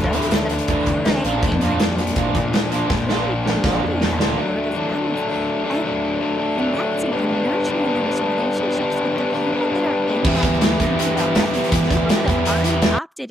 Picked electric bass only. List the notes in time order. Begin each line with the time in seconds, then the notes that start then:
0.04 D2
0.69 D2
0.87 D2
1.24 A#1
1.52 F2
2.16 A#1
2.35 A#2
2.90 A#1
3.01 A#1
3.64 A#1
3.84 F2
4.02 E2
4.21 D2
10.25 E2
10.43 D2
10.80 G2
11.72 E3
11.91 D2
12.28 E2
12.47 E2